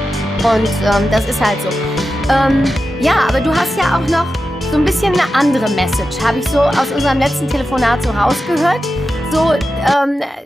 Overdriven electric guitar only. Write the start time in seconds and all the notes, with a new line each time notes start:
Already playing: G2 D3 G3 A#3 D4
1.17 D3 F#3 A3 D4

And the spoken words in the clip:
Und ähm, das ist halt so. Ähm, ja, aber du hast ja auch noch so ein bisschen eine andere Message, habe ich so aus unserem letzten Telefonat so rausgehört. So, ähm,